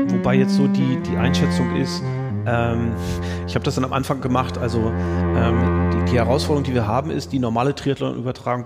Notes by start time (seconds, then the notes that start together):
0.07 F#3
0.32 G3
0.80 E3
1.04 F2 F3
2.02 C3
2.30 G#2
2.55 F2
4.20 F2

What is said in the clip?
wobei jetzt so die, die Einschätzung ist, ähm, ich habe das dann am Anfang gemacht. Also ähm, die, die Herausforderung, die wir haben, ist, die normale Triathlon-Übertragung